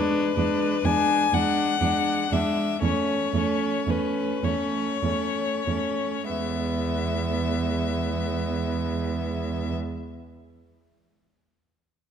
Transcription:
Already playing: viola G#3, violin D4 B4
0.37 cello E2, viola G#3, violin D4
0.84 cello E2, viola G#3, violin D4 G#5
1.32 cello E2, viola G#3, violin D4 F#5
1.80 cello E2, viola G#3, violin D4
2.31 cello E2, viola G#3, violin D4 E5
2.81 cello E2, viola A3, violin C#4 C#5
3.33 cello E2, viola A3, violin C#4
3.86 cello E2, viola A3, violin C#4 B4
4.44 cello E2, viola A3, violin C#4 C#5
5.03 cello E2, viola A3, violin C#4
5.67 cello E2, viola A3, violin C#4
6.30 cello E2, viola G#3, violin B3 E5

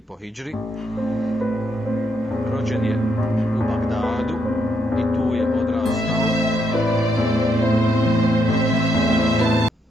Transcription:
0.52 grand piano A1, cello section A2
0.97 grand piano C4
1.41 grand piano B4
1.86 grand piano C4
2.31 grand piano E2
2.75 grand piano C4
3.17 grand piano A1
3.60 grand piano E2
4.03 grand piano B4
4.45 grand piano C4
4.92 grand piano E2
5.39 grand piano C4
5.85 grand piano A1, harp A2, cello section A2, viola section C4 C5, violin section E5, triangle
6.07 harp E3
6.28 harp C4, grand piano C4
6.51 harp E4
6.73 grand piano E4 B4, violin section D5, harp B5
6.95 harp C5
7.17 grand piano E2, harp E5
7.39 harp C5
7.60 harp E4, grand piano E4 C5, violin section C5
7.83 harp C4
8.04 harp E3, grand piano C4
8.27 harp C4
8.48 grand piano A1, harp A2, violin section E5
8.71 harp E3
8.94 grand piano E2, harp C4
9.17 harp E4
9.40 grand piano E4 B4, harp B4, violin section A5
9.63 harp C5

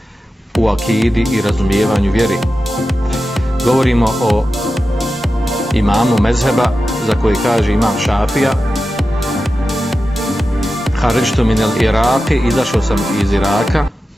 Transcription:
0.55 grand piano C3 F3 A3 C4, analog synth pad C3 A3 F4 C5, supersaw synth C4 F4 A4, kick
0.78 supersaw synth C4 F4 C5, open hi-hat
0.90 grand piano C3 F3 A3 C4
1.02 kick
1.14 supersaw synth C4 F4 A4
1.25 grand piano C3 F3 A3 C4, open hi-hat
1.48 grand piano C3 F3 A3 C4, supersaw synth C4 F4 G4, kick
1.72 open hi-hat
1.83 grand piano C3 F3 A3 C4, supersaw synth C4 F4 A4
1.96 kick
2.07 grand piano C3 F3 A3 C4
2.19 supersaw synth C4 F4 C5, open hi-hat
2.42 grand piano C3 F3 A3 C4, supersaw synth C4 F4 A4, analog synth pad E5, kick
2.66 supersaw synth C4 F4 C5, open hi-hat
2.77 grand piano C3 F3 A3 C4
2.89 kick
3.01 supersaw synth C4 F4 A4
3.12 grand piano C3 F3 A3 C4, open hi-hat
3.36 grand piano C3 F3 A3 C4, supersaw synth C4 F4 G4, kick
3.60 open hi-hat
3.71 grand piano C3 F3 A3 C4, supersaw synth C4 F4 A4
3.83 kick
3.94 grand piano C3 F3 A3 C4
4.07 supersaw synth C4 F4 C5, open hi-hat
4.29 grand piano D3 F3 A#3 C4, analog synth pad D3 A#3 F4 C5, supersaw synth A#3 C4 D4 F4 C5, kick
4.54 supersaw synth A#3 C4 D4 F4 D5, open hi-hat
4.64 grand piano D3 F3 A#3 C4
4.77 kick
4.89 supersaw synth A#3 C4 D4 F4 C5
5.00 grand piano D3 F3 A#3 C4, open hi-hat
5.23 grand piano D3 F3 A#3 C4, supersaw synth A#3 C4 D4 F4 A#4, kick
5.47 open hi-hat
5.58 grand piano D3 F3 A#3 C4, supersaw synth A#3 C4 D4 F4 C5
5.71 kick
5.82 grand piano D3 F3 A#3 C4
5.94 supersaw synth A#3 C4 D4 F4 D5, open hi-hat
6.17 grand piano D3 F3 A#3 C4, supersaw synth A#3 C4 D4 F4 C5, analog synth pad A#4, kick
6.41 supersaw synth A#3 C4 D4 F4 D5, open hi-hat
6.52 grand piano D3 F3 A#3 C4
6.65 kick
6.76 supersaw synth A#3 C4 D4 F4 C5
6.87 grand piano D3 F3 A#3 C4, open hi-hat
7.11 grand piano D3 F3 A#3 C4, supersaw synth A#3 C4 D4 F4 A#4, kick
7.35 open hi-hat
7.46 grand piano D3 F3 A#3 C4
7.58 supersaw synth A#3 C4 D4 F4 D5, kick
7.82 supersaw synth A#3 C4 D4 F4 D5, open hi-hat
7.93 grand piano G2 D3 F3 A#3 C4, supersaw synth A#3 C4 D4 F4 D5
8.05 grand piano G2 D3 G3 A#3 D4, supersaw synth A#3 D4 G4, analog synth pad G4 D5, kick
8.29 supersaw synth A#3 D4 A4, open hi-hat
8.40 grand piano G2 D3 G3 A#3 D4
8.52 kick
8.64 supersaw synth A#3 D4 G4
8.75 grand piano G2 D3 G3 A#3 D4, open hi-hat
8.98 grand piano G2 D3 G3 A#3 D4, supersaw synth A#3 D4 F4, kick
9.22 open hi-hat
9.34 grand piano G2 D3 G3 A#3 C4, supersaw synth A#3 D4 G4
9.46 kick
9.57 grand piano G2 D3 G3 A#3 D4
9.69 supersaw synth A#3 D4 A4, open hi-hat
9.92 grand piano G2 D3 G3 A#3 D4, supersaw synth A#3 D4 G4, analog synth pad F4, kick
10.16 supersaw synth A#3 D4 A4, open hi-hat
10.27 grand piano G2 D3 G3 A#3 D4
10.40 kick
10.51 supersaw synth A#3 D4 G4
10.62 grand piano G2 D3 G3 A#3 D4, open hi-hat
10.86 grand piano G2 D3 G3 A#3 D4, supersaw synth A#3 D4 F4, kick
11.10 open hi-hat
11.21 grand piano G2 D3 G3 A#3 C4, supersaw synth A#3 D4 G4
11.33 kick
11.44 grand piano G2 D3 G3 A#3 D4
11.57 supersaw synth A#3 D4 A4, open hi-hat
11.79 grand piano E3 G3 C4 D4, analog synth pad E3 C4 G4, supersaw synth E3 G3 C4 D4 G4, kick
12.04 supersaw synth E3 G3 C4 D4 A4, open hi-hat
12.15 grand piano E3 G3 C4 D4
12.27 kick
12.39 supersaw synth E3 G3 C4 D4 G4
12.50 grand piano E3 G3 C4 D4, open hi-hat
12.73 grand piano E3 G3 C4 D4, supersaw synth E3 G3 C4 D4 E4, kick
12.97 open hi-hat
13.08 grand piano E3 G3 C4 D4, supersaw synth E3 G3 C4 D4 G4
13.21 kick
13.32 grand piano E3 G3 C4 D4
13.44 supersaw synth E3 G3 C4 D4 A4, open hi-hat
13.67 grand piano E3 G3 C4 D4, supersaw synth E3 G3 C4 D4 G4, analog synth pad E5, kick

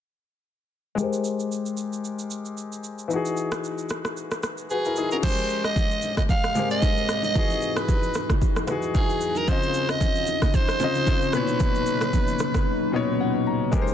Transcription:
0.95 grand piano G#3 G4, shaker
1.00 grand piano A#4 C5
1.13 shaker
1.25 shaker
1.40 shaker
1.52 shaker
1.66 shaker
1.77 shaker
1.93 shaker
2.05 shaker
2.19 shaker
2.31 shaker
2.45 shaker
2.57 shaker
2.72 shaker
2.84 shaker
2.99 shaker
3.08 grand piano E3 D#4, shaker
3.13 grand piano F#4 G#4
3.26 shaker
3.37 shaker
3.52 cross-stick, shaker
3.64 shaker
3.78 shaker
3.89 cross-stick, shaker
4.05 cross-stick, shaker
4.17 shaker
4.31 cross-stick, shaker
4.43 cross-stick, shaker
4.58 shaker
4.70 grand piano F#4 B4, soprano saxophone G#4, shaker
4.85 grand piano E4 A#4, shaker
4.96 grand piano D#4 G#4, shaker
5.11 grand piano C#4 F#4, soprano saxophone A#4, shaker
5.22 ambient pad G#2 C4 G4 A#4, grand piano G#3 G4 A#4 C5, soprano saxophone C5, kick, crash, low conga, shaker
5.38 shaker
5.49 shaker
5.64 soprano saxophone D#5, cross-stick, shaker
5.76 kick, high bongo, low conga, shaker
5.91 shaker
6.02 high bongo, shaker
6.17 soprano saxophone D#5, kick, cross-stick, low bongo, shaker
6.29 soprano saxophone F5, kick, low conga, shaker
6.44 cross-stick, shaker
6.55 grand piano G#3 G4 A#4 C5, low bongo, shaker
6.70 soprano saxophone D#5, shaker
6.82 kick, high bongo, shaker
6.97 shaker
7.09 cross-stick, shaker
7.23 soprano saxophone D#5, high bongo, shaker
7.34 ambient pad E2 D#4 F#4 G#4, grand piano E3 D#4 F#4, kick, low conga, shaker
7.39 grand piano G#4
7.50 shaker
7.62 shaker
7.77 soprano saxophone B4, cross-stick, shaker
7.88 kick, high bongo, low conga, shaker
8.03 shaker
8.14 cross-stick, high bongo, shaker
8.30 kick, cross-stick, low bongo, shaker
8.42 kick, low conga, shaker
8.56 cross-stick, shaker
8.67 grand piano E3 D#4 F#4, cross-stick, low bongo, shaker
8.71 grand piano G#4
8.82 shaker
8.95 soprano saxophone G#4, kick, high bongo, shaker
9.10 shaker
9.21 shaker
9.35 soprano saxophone A#4, high bongo, shaker
9.47 grand piano C#3 C4 F4 D#5, ambient pad C#3 C4 D#4 F4, soprano saxophone C5, kick, low conga, shaker
9.63 shaker
9.74 shaker
9.89 soprano saxophone D#5, cross-stick, shaker
10.01 kick, high bongo, low conga, shaker
10.15 shaker
10.27 high bongo, shaker
10.42 soprano saxophone D#5, kick, cross-stick, low bongo, shaker
10.54 soprano saxophone C5, kick, low conga, shaker
10.68 cross-stick, shaker
10.80 grand piano C#3 C4 F4 D#5, low bongo, shaker
10.95 shaker
11.07 kick, high bongo, shaker
11.22 shaker
11.33 grand piano A#2 B2 C#4 C#5, ambient pad C#3 F#3 C#4, soprano saxophone B4, cross-stick, shaker
11.42 grand piano D#4
11.47 high bongo, shaker
11.60 kick, low conga, shaker
11.75 shaker
11.86 shaker
12.01 cross-stick, low bongo, shaker
12.13 kick, high bongo, low conga, shaker
12.28 shaker
12.39 cross-stick, high bongo, shaker
12.54 kick, cross-stick, low bongo, shaker
12.92 grand piano A#2 B2 D#4 C#5 D#5
13.20 grand piano F#5
13.47 grand piano A#5
13.71 grand piano G#3 G4 A#4 B4, kick, low conga, shaker
13.82 grand piano C5
13.88 shaker

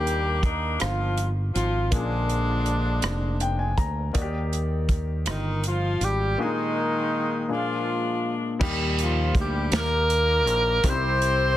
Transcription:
Already playing: fingered electric bass D#2, grand piano D#3 A#3 G4 D5, horn section G3 A#3 D4 G4
0.07 closed hi-hat
0.42 horn section D#3 D#4, kick, closed hi-hat
0.79 fingered electric bass G1, horn section F3 F4, cross-stick, closed hi-hat
1.17 closed hi-hat
1.53 fingered electric bass G#1, horn section F3 F4, closed hi-hat
1.91 fingered electric bass A#1, grand piano A#2 A#3 C#4 F4 G#4, horn section D3 F3 G#3 D4, kick, closed hi-hat
1.99 grand piano D4
2.29 closed hi-hat
2.66 closed hi-hat
3.02 fingered electric bass F1, cross-stick, closed hi-hat
3.40 grand piano G5, closed hi-hat
3.59 grand piano G#5
3.78 fingered electric bass D2, grand piano A#5, kick, closed hi-hat
4.13 fingered electric bass D#2, grand piano D#3 A#3 D#4 F#4 D5, kick, closed hi-hat
4.22 grand piano G4
4.53 closed hi-hat
4.89 kick, closed hi-hat
5.26 fingered electric bass G1, horn section D#3 D#4, cross-stick, closed hi-hat
5.63 horn section F3 F4, closed hi-hat
6.01 fingered electric bass G#1, horn section G3 G4, closed hi-hat
6.37 grand piano A#2 A#3 D4 F4 G#4, horn section G#3
6.42 horn section D#3 D#4, grand piano D#4
7.48 grand piano A#2 A#3 D4 F4 G#4, horn section G#3 D4
7.53 horn section F3 F4
8.59 fingered electric bass D#2, grand piano A#2 G3 A#3 D#4 G4, kick, crash
8.98 horn section F3 F4, closed hi-hat
9.35 fingered electric bass D2, kick, closed hi-hat
9.39 horn section G3 G4
9.72 fingered electric bass D#2, horn section A#3 D#4 G4 A#4, snare, closed hi-hat
10.10 closed hi-hat
10.47 fingered electric bass A#1, closed hi-hat
10.84 fingered electric bass C2, grand piano C3 G3 C4 D#4 G4, horn section C4 E4 G4 C5, kick, closed hi-hat
10.92 grand piano E4
11.22 closed hi-hat

